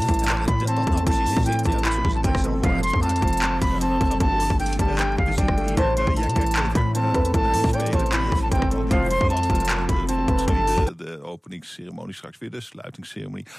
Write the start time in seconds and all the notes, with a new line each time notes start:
Already playing: A2 E3 A3 C4 A4 A5
0.02 closed hi-hat
0.08 A1 E3, kick, closed hi-hat
0.14 closed hi-hat
0.19 closed hi-hat
0.24 closed hi-hat
0.28 A2, clap, closed hi-hat
0.48 A2 B5, kick, closed hi-hat
0.67 C4 A5, closed hi-hat
0.87 E2 A3, kick, closed hi-hat
0.97 closed hi-hat
1.06 A1 A2 A5, kick, closed hi-hat
1.26 A2, open hi-hat
1.37 A2, kick
1.46 A2 G5, closed hi-hat
1.52 closed hi-hat
1.59 closed hi-hat
1.65 A1 E3 A5, kick, closed hi-hat
1.72 closed hi-hat
1.79 closed hi-hat
1.85 A2 B5, clap, closed hi-hat
2.05 A1, kick
2.15 A5
2.24 G1 C4 G5, kick, closed hi-hat
2.35 kick, cross-stick
2.44 A3, closed hi-hat
2.63 F1 C2 F2 A2 F3 F5, kick, closed hi-hat
2.83 F2 C6, closed hi-hat
2.93 F2, kick
3.03 F2 A5, closed hi-hat
3.09 closed hi-hat
3.16 closed hi-hat
3.22 F1 F3, kick, closed hi-hat
3.28 closed hi-hat
3.33 closed hi-hat
3.37 closed hi-hat
3.42 F2, clap, closed hi-hat
3.62 F1 B5, kick, closed hi-hat
3.81 C4 A5, closed hi-hat
4.01 F1 A3, kick, closed hi-hat
4.11 closed hi-hat
4.20 G1 G2 G3 D4 A5, kick, closed hi-hat
4.40 G2, open hi-hat
4.50 G1, kick
4.60 G2 G5, closed hi-hat
4.66 closed hi-hat
4.73 closed hi-hat
4.79 G1 G3 A5, kick, closed hi-hat
4.99 G2 G5, clap, closed hi-hat
5.18 G1 F5, kick
5.38 G1 D4 G5, kick, closed hi-hat
5.48 kick, cross-stick
5.58 A3, closed hi-hat
5.68 closed hi-hat
5.77 A1 C2 A2 E3 C4 A4 C5 A5, kick, closed hi-hat
5.97 A2 C6, closed hi-hat
6.07 A1, kick
6.16 A2 A5, closed hi-hat
6.23 C3, closed hi-hat
6.29 closed hi-hat
6.36 A1 E3, kick, closed hi-hat
6.41 closed hi-hat
6.46 closed hi-hat
6.51 closed hi-hat
6.56 A2, clap, closed hi-hat
6.75 A2 B5, kick, closed hi-hat
6.95 C4 A5, closed hi-hat
7.14 E2 A3 B4, kick, closed hi-hat
7.25 closed hi-hat
7.34 A1 A2 A4 A5, kick, closed hi-hat
7.53 A2, open hi-hat
7.64 A2, kick
7.73 A2 D5 G5, closed hi-hat
7.80 closed hi-hat
7.86 closed hi-hat
7.93 A1 E3 C5 A5, kick, closed hi-hat
7.99 closed hi-hat
8.06 closed hi-hat
8.12 A2 B5, clap, closed hi-hat
8.32 A1, kick
8.43 A5
8.52 G1 C4 G5, kick, closed hi-hat
8.62 kick, cross-stick
8.71 A3, closed hi-hat
8.91 F1 C2 F2 A2 F3 A3 C5 F5, kick, closed hi-hat
9.10 F2 C6, closed hi-hat
9.21 F2, kick
9.30 F2 A5, closed hi-hat
9.37 closed hi-hat
9.43 closed hi-hat
9.50 F1 F3, kick, closed hi-hat
9.55 closed hi-hat
9.60 closed hi-hat
9.65 closed hi-hat
9.69 F2, clap, closed hi-hat
9.89 F1 B5, kick, closed hi-hat
10.09 C4 A5, closed hi-hat
10.28 F1 A3 B4, kick, closed hi-hat
10.39 closed hi-hat
10.48 G1 G2 G3 D4 A4 A5, kick, closed hi-hat
10.67 G2, open hi-hat
10.78 G1, kick